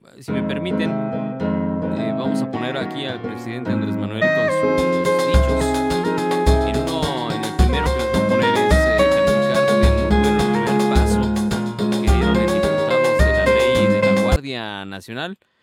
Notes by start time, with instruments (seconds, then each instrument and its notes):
0.28 nylon-string guitar F2 D#3 G#3 C4
0.70 nylon-string guitar D#3 G#3 C4
0.85 nylon-string guitar C3
1.12 nylon-string guitar D#3 G#3 C4
1.40 nylon-string guitar F2 D#3 G#3 C4
1.82 nylon-string guitar D#3 G#3 C4
1.96 nylon-string guitar C3
2.24 nylon-string guitar D#3 G#3 C4
2.53 nylon-string guitar D#3 A#3 C#4 F#4
2.80 nylon-string guitar A#3 C#4 F#4
3.09 nylon-string guitar A#2
3.24 nylon-string guitar A#3 C#4 F#4
3.65 nylon-string guitar G#2 F#3 C4 D#4
4.22 nylon-string guitar D#3 F#3 C4 D#4, soprano saxophone D#5
4.49 soprano saxophone C5
4.62 nylon-string guitar C4 D#4 G#4
4.78 nylon-string guitar F3, pandeiro, shaker, surdo
4.93 pandeiro, shaker
5.05 nylon-string guitar C4 D#4 G#4, soprano saxophone C5, pandeiro, shaker
5.19 pandeiro, shaker
5.33 nylon-string guitar C3, pandeiro, shaker, surdo
5.48 nylon-string guitar C4 D#4 G#4, pandeiro, shaker
5.61 soprano saxophone G#4, pandeiro, shaker
5.74 pandeiro, shaker
5.90 nylon-string guitar F3, pandeiro, shaker, surdo
6.04 nylon-string guitar C4 D#4 G#4, soprano saxophone A#4, pandeiro, shaker
6.18 soprano saxophone G#4, pandeiro, shaker
6.31 pandeiro, shaker
6.46 nylon-string guitar C3 C4 D#4 G#4, pandeiro, shaker, surdo
6.61 pandeiro, shaker
6.74 nylon-string guitar C4 D#4 G#4, pandeiro, shaker
6.87 pandeiro, shaker
7.02 nylon-string guitar D#3 A#3 C#4 F#4, pandeiro, shaker, surdo
7.17 pandeiro, shaker
7.30 nylon-string guitar A#3 C#4 F#4, pandeiro
7.43 pandeiro, shaker
7.59 nylon-string guitar A#2, soprano saxophone F#4, pandeiro, shaker, surdo
7.69 nylon-string guitar A#3 C#4 F#4, soprano saxophone C5
7.73 soprano saxophone A#4, pandeiro, shaker
7.86 soprano saxophone C5, pandeiro, shaker, surdo
7.99 pandeiro, shaker
8.14 nylon-string guitar G#2 F#3 C4 D#4, pandeiro, shaker, surdo
8.28 nylon-string guitar F#3 C4 D#4, soprano saxophone C5, pandeiro, shaker
8.42 soprano saxophone A#4, pandeiro
8.55 soprano saxophone G#4, pandeiro, shaker
8.70 nylon-string guitar D#3 F#3 C4 D#4, soprano saxophone D#5, pandeiro, shaker, surdo
8.85 pandeiro, shaker
8.98 nylon-string guitar F#3 C4 D#4, soprano saxophone C#5, pandeiro, shaker
9.11 pandeiro, shaker
9.27 nylon-string guitar C#3 G#3 A#3 F4, pandeiro, shaker, surdo
9.42 pandeiro, shaker
9.54 soprano saxophone C#5, pandeiro, shaker
9.68 nylon-string guitar G#3 A#3 F4, pandeiro, shaker
9.83 nylon-string guitar G#2, pandeiro, shaker, surdo
9.97 pandeiro, shaker
10.10 nylon-string guitar G#3 A#3 F4, soprano saxophone G#4, pandeiro, surdo
10.24 pandeiro, shaker
10.39 nylon-string guitar C#3 G#3 A#3 F4, pandeiro, shaker, surdo
10.53 soprano saxophone A#4, pandeiro, shaker
10.67 nylon-string guitar G#3 A#3 F4, soprano saxophone G#4, pandeiro, shaker
10.80 pandeiro, shaker
10.95 nylon-string guitar G#2, pandeiro, shaker, surdo
11.10 nylon-string guitar G#3 A#3 F4, pandeiro, shaker
11.23 pandeiro
11.36 pandeiro, shaker
11.51 nylon-string guitar A#2 G#3 C#4 F4, pandeiro, shaker, surdo
11.66 pandeiro, shaker
11.79 nylon-string guitar G#3 C#4 F4, pandeiro
11.92 pandeiro, shaker
12.07 nylon-string guitar F3, soprano saxophone G4, pandeiro, shaker, surdo
12.21 nylon-string guitar G#3 C#4 F4, soprano saxophone A#4, pandeiro, shaker
12.34 soprano saxophone C5, pandeiro
12.48 soprano saxophone C#5, pandeiro, shaker
12.63 nylon-string guitar D#3 A#3 C#4 G4, pandeiro, shaker, surdo
12.77 nylon-string guitar A#3 C#4 G4, pandeiro, shaker
12.90 soprano saxophone C5, pandeiro
13.04 pandeiro, shaker
13.19 nylon-string guitar A#2 A#3 C#4 G4, soprano saxophone D#5, pandeiro, shaker, surdo
13.34 pandeiro, shaker
13.46 nylon-string guitar A#3 C#4 G4, soprano saxophone C5, pandeiro, shaker
13.60 pandeiro, shaker
13.75 nylon-string guitar G#2 G3 C4 D#4, pandeiro, shaker, surdo
13.90 pandeiro, shaker
14.02 nylon-string guitar G3 C4 D#4, soprano saxophone C5, pandeiro
14.17 pandeiro, shaker
14.32 nylon-string guitar D#3, pandeiro, shaker, surdo